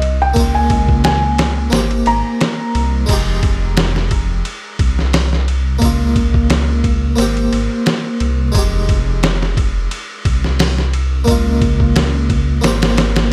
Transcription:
0.00 0.33 C2 medium
0.00 0.29 G#3 medium
0.00 0.32 G4 medium
0.00 0.16 D#5 medium
0.00 ride medium
0.22 0.52 G5 medium
0.34 1.70 C#2 medium
0.34 1.65 A#3 medium
0.34 1.67 D#4 medium
0.34 kick loud
0.34 ride medium
0.40 1.68 F4 medium
0.55 1.00 G#5 medium
0.70 kick loud
0.70 ride medium
0.89 kick medium
1.04 1.52 G#5 medium
1.04 snare loud
1.04 ride medium
1.38 snare loud
1.38 ride medium
1.70 2.03 G#1 medium
1.70 3.02 A#3 medium
1.70 3.03 C4 medium
1.70 snare loud
1.70 ride medium
1.76 3.05 G4 medium
1.91 ride soft
2.06 2.23 G#1 medium
2.06 2.97 A#5 medium
2.06 ride medium
2.41 snare loud
2.41 ride medium
2.75 3.05 C2 loud
2.75 ride medium
3.06 4.42 F1 medium
3.06 5.74 G#3 medium
3.06 5.76 D#4 medium
3.06 kick loud
3.06 crash medium
3.06 ride medium
3.12 5.77 G4 medium
3.43 kick medium
3.43 ride medium
3.77 snare loud
3.77 ride medium
3.96 snare soft
4.11 kick medium
4.11 ride medium
4.45 ride medium
4.79 5.79 C2 medium
4.79 kick medium
4.79 ride medium
4.99 snare soft
5.13 snare loud
5.13 open hi-hat medium
5.33 snare soft
5.48 ride medium
5.79 7.15 C#2 medium
5.79 7.10 A#3 medium
5.79 7.12 D#4 medium
5.79 kick loud
5.79 ride medium
5.85 7.13 F4 medium
6.16 kick medium
6.16 ride medium
6.34 kick medium
6.50 snare loud
6.50 ride medium
6.84 kick medium
6.84 ride medium
7.16 7.49 G#1 medium
7.16 8.47 A#3 medium
7.16 8.48 C4 medium
7.16 ride medium
7.21 8.50 G4 medium
7.37 ride soft
7.53 7.69 G#1 medium
7.53 ride medium
7.86 snare loud
7.86 ride medium
8.20 8.51 C2 loud
8.20 ride medium
8.52 9.88 F1 medium
8.52 11.20 G#3 medium
8.52 11.21 D#4 medium
8.52 kick loud
8.52 ride medium
8.58 11.23 G4 loud
8.89 kick medium
8.89 ride medium
9.23 snare loud
9.23 ride medium
9.43 snare soft
9.57 kick medium
9.57 ride medium
9.91 ride medium
10.25 11.24 C2 medium
10.25 kick medium
10.25 ride medium
10.44 snare soft
10.59 snare loud
10.59 open hi-hat medium
10.78 snare soft
10.93 ride medium
11.24 12.61 C#2 medium
11.24 12.56 A#3 medium
11.24 12.58 D#4 medium
11.24 kick loud
11.24 ride medium
11.31 12.59 F4 medium
11.62 kick loud
11.62 ride medium
11.80 kick medium
11.96 snare loud
11.96 ride medium
12.30 kick medium
12.30 ride medium
12.61 13.32 G#1 medium
12.61 13.32 A#3 medium
12.61 13.32 C4 medium
12.61 snare loud
12.61 ride medium
12.67 13.32 G4 medium
12.82 snare loud
12.82 ride medium
12.97 snare loud
12.97 ride medium
13.16 snare loud
13.16 ride medium

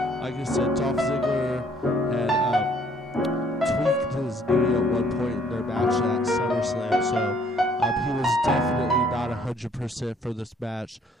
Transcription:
0.00 0.50 E2 medium
0.00 0.51 D3 soft
0.00 0.52 F#3 medium
0.00 0.53 G#3 medium
0.00 0.94 F#5 medium
0.47 3.14 D#2 medium
0.47 3.13 A#2 soft
0.47 3.16 F3 soft
0.53 1.82 F#3 soft
0.53 1.83 G#3 soft
0.57 3.18 C#4 medium
0.98 1.18 E5 medium
1.23 1.63 D#5 medium
1.83 3.16 C#3 soft
1.83 3.16 F#3 soft
1.83 3.16 G#3 soft
1.83 3.17 A#3 soft
1.83 3.17 D#4 medium
2.29 2.50 A5 loud
2.53 3.58 F#5 medium
3.15 4.47 A#2 medium
3.15 4.48 E3 soft
3.15 4.49 G#3 soft
3.20 4.48 C#4 medium
3.61 3.82 E5 medium
3.85 4.11 C#5 medium
4.48 5.80 D#2 medium
4.48 5.81 B2 medium
4.48 5.78 F#3 medium
4.48 5.81 G3 medium
4.48 5.81 C#4 medium
5.76 8.43 G#2 medium
5.76 6.89 F#3 medium
5.84 6.92 A#3 medium
5.84 8.47 B3 medium
6.27 6.47 A#4 medium
6.50 6.91 D#5 medium
6.90 8.45 F#3 soft
6.90 8.46 G#3 soft
6.90 8.46 A#3 soft
6.90 7.13 F#5 loud
7.16 7.57 F5 medium
7.58 7.79 F#5 medium
7.82 8.23 G#5 loud
8.24 8.45 A#5 loud
8.44 9.46 F2 medium
8.44 9.46 D#3 medium
8.44 9.46 G#3 medium
8.48 9.46 B3 medium
8.48 8.89 G#5 medium
8.90 9.03 B5 loud

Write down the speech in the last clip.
like I said, Dolph Ziggler had um, tweaked his knee at one point in their match at SummerSlam, so um, he was definitely not 100% for this match.